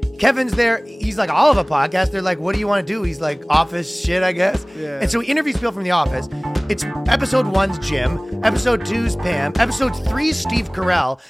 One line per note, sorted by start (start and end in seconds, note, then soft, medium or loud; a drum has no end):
0.00 1.77 F#2 medium
0.00 1.76 C#3 medium
0.00 1.76 A3 medium
0.00 1.76 E4 medium
0.00 5.01 G#4 medium
0.00 kick loud
0.00 closed hi-hat medium
0.16 closed hi-hat soft
0.28 closed hi-hat soft
0.42 closed hi-hat soft
0.53 kick loud
0.53 snare loud
0.53 clap medium
0.66 closed hi-hat medium
0.78 closed hi-hat medium
0.92 closed hi-hat soft
1.03 kick loud
1.03 closed hi-hat medium
1.17 closed hi-hat soft
1.28 clap medium
1.28 closed hi-hat medium
1.42 closed hi-hat soft
1.53 kick loud
1.53 snare medium
1.53 clap medium
1.66 closed hi-hat soft
1.77 4.02 E2 medium
1.77 4.02 E3 medium
1.77 5.02 F#3 medium
1.77 4.02 D#4 medium
1.77 open hi-hat medium
1.93 closed hi-hat soft
2.04 kick loud
2.04 closed hi-hat medium
2.17 closed hi-hat medium
2.29 closed hi-hat soft
2.43 closed hi-hat soft
2.54 kick loud
2.54 snare loud
2.54 clap medium
2.54 clap loud
2.67 closed hi-hat medium
2.79 closed hi-hat medium
2.93 closed hi-hat soft
3.04 kick loud
3.04 closed hi-hat medium
3.18 closed hi-hat soft
3.29 snare soft
3.29 clap medium
3.29 closed hi-hat medium
3.43 closed hi-hat soft
3.54 kick loud
3.54 snare loud
3.54 clap loud
3.54 clap medium
3.67 closed hi-hat soft
3.79 open hi-hat medium
3.93 closed hi-hat soft
4.04 5.04 F#2 medium
4.04 5.04 A3 medium
4.04 5.89 E4 medium
4.04 kick loud
4.04 closed hi-hat medium
4.17 closed hi-hat medium
4.30 closed hi-hat soft
4.44 closed hi-hat soft
4.55 kick loud
4.55 snare loud
4.55 clap medium
4.55 clap loud
4.67 closed hi-hat medium
4.79 open hi-hat medium
4.93 closed hi-hat soft
5.04 5.89 A2 medium
5.04 5.89 G3 medium
5.04 5.89 C#4 medium
5.04 5.89 A4 medium
5.04 kick loud
5.04 closed hi-hat medium
5.19 closed hi-hat soft
5.30 clap medium
5.30 closed hi-hat medium
5.44 closed hi-hat soft
5.55 kick medium
5.55 snare loud
5.55 clap medium
5.68 closed hi-hat soft
5.81 open hi-hat medium
5.95 closed hi-hat soft
6.04 6.23 D2 loud
6.04 7.79 D3 medium
6.04 6.19 F3 medium
6.04 7.79 A3 medium
6.04 6.19 C4 medium
6.04 7.79 C4 medium
6.04 6.18 D4 loud
6.04 7.80 E4 medium
6.04 9.78 F4 medium
6.04 6.18 A4 medium
6.04 kick loud
6.04 closed hi-hat medium
6.18 muted clean electric guitar stroke soft
6.18 closed hi-hat medium
6.31 6.40 D3 loud
6.31 muted clean electric guitar stroke soft
6.31 closed hi-hat medium
6.43 6.53 D3 loud
6.43 6.55 F3 medium
6.43 6.54 C4 medium
6.43 6.54 D4 medium
6.43 6.54 A4 medium
6.43 closed hi-hat soft
6.56 6.73 D2 loud
6.56 kick loud
6.56 snare loud
6.56 clap loud
6.69 muted clean electric guitar stroke medium
6.69 closed hi-hat medium
6.81 6.90 D3 loud
6.81 6.95 F3 medium
6.81 6.95 C4 loud
6.81 6.95 D4 loud
6.81 6.94 A4 medium
6.81 closed hi-hat medium
6.95 7.03 D3 loud
6.95 muted clean electric guitar stroke soft
6.95 closed hi-hat medium
7.05 7.23 D2 loud
7.05 muted clean electric guitar stroke soft
7.05 kick loud
7.05 closed hi-hat medium
7.20 7.30 F3 medium
7.20 7.30 C4 medium
7.20 7.30 D4 medium
7.20 7.30 A4 medium
7.20 closed hi-hat medium
7.31 7.48 D3 medium
7.31 7.46 F3 medium
7.31 7.44 C4 medium
7.31 7.43 D4 medium
7.31 7.43 A4 loud
7.31 snare soft
7.31 closed hi-hat medium
7.44 muted clean electric guitar stroke soft
7.44 closed hi-hat medium
7.55 7.73 D2 loud
7.55 muted clean electric guitar stroke soft
7.55 kick loud
7.55 snare loud
7.55 clap loud
7.55 clap medium
7.69 7.79 F3 medium
7.69 7.81 C4 medium
7.69 7.81 D4 medium
7.69 7.82 A4 medium
7.69 closed hi-hat soft
7.81 8.16 G1 medium
7.81 7.92 F3 medium
7.81 9.80 G3 medium
7.81 7.92 A#3 medium
7.81 7.93 D4 medium
7.81 9.80 D4 medium
7.81 7.92 G4 medium
7.81 11.02 A4 medium
7.81 9.80 A#4 loud
7.81 open hi-hat medium
7.93 muted clean electric guitar stroke soft
7.93 closed hi-hat medium
8.04 8.19 F3 medium
8.04 8.17 A#3 medium
8.04 8.17 D4 medium
8.04 8.16 G4 medium
8.04 kick loud
8.04 closed hi-hat loud
8.17 muted clean electric guitar stroke soft
8.17 closed hi-hat medium
8.28 8.41 G2 loud
8.28 muted clean electric guitar stroke soft
8.28 closed hi-hat medium
8.43 8.53 G2 loud
8.43 8.54 F3 medium
8.43 8.54 A#3 medium
8.43 8.54 D4 medium
8.43 8.54 G4 medium
8.43 closed hi-hat soft
8.56 8.74 G1 loud
8.56 kick loud
8.56 snare loud
8.56 clap loud
8.68 muted clean electric guitar stroke medium
8.68 closed hi-hat medium
8.80 8.90 G2 medium
8.80 8.95 F3 medium
8.80 8.94 A#3 medium
8.80 8.94 D4 medium
8.80 8.93 G4 medium
8.80 closed hi-hat medium
8.94 9.03 G2 loud
8.94 muted clean electric guitar stroke soft
8.94 closed hi-hat medium
9.06 9.24 G1 loud
9.06 muted clean electric guitar stroke soft
9.06 kick loud
9.06 closed hi-hat medium
9.19 9.29 F3 medium
9.19 9.30 A#3 medium
9.19 9.30 D4 medium
9.19 9.29 G4 medium
9.19 closed hi-hat medium
9.30 9.48 G2 loud
9.30 9.45 F3 loud
9.30 9.44 A#3 medium
9.30 9.44 D4 loud
9.30 9.43 G4 loud
9.30 snare soft
9.30 closed hi-hat medium
9.44 muted clean electric guitar stroke soft
9.44 closed hi-hat soft
9.56 9.74 G1 loud
9.56 muted clean electric guitar stroke soft
9.56 kick loud
9.56 snare loud
9.56 clap loud
9.56 clap medium
9.69 9.80 F3 medium
9.69 9.82 A#3 medium
9.69 9.82 D4 medium
9.69 9.82 G4 medium
9.69 closed hi-hat soft
9.81 10.16 F1 loud
9.81 9.93 F3 medium
9.81 11.02 F3 medium
9.81 11.02 C4 medium
9.81 9.93 C4 medium
9.81 9.93 E4 medium
9.81 11.02 E4 medium
9.81 11.02 G4 medium
9.81 9.93 A4 medium
9.81 open hi-hat medium
9.95 closed hi-hat medium
10.06 10.21 F3 medium
10.06 10.20 C4 loud
10.06 10.19 E4 loud
10.06 10.19 A4 loud
10.06 kick loud
10.06 closed hi-hat medium
10.18 muted clean electric guitar stroke soft
10.18 closed hi-hat medium
10.31 10.40 F2 loud
10.31 muted clean electric guitar stroke soft
10.31 closed hi-hat medium
10.45 10.58 F2 loud
10.45 10.55 F3 medium
10.45 10.55 C4 soft
10.45 10.55 E4 medium
10.45 10.55 A4 medium
10.45 closed hi-hat medium
10.56 10.74 F1 loud
10.56 kick loud
10.56 snare loud
10.56 clap medium
10.56 clap loud
10.69 muted clean electric guitar stroke medium
10.69 closed hi-hat medium
10.81 10.91 F2 loud
10.81 10.96 F3 loud
10.81 10.95 C4 medium
10.81 10.94 E4 medium
10.81 10.94 A4 loud
10.81 closed hi-hat medium
10.95 11.02 F2 loud
10.95 muted clean electric guitar stroke soft
10.95 closed hi-hat medium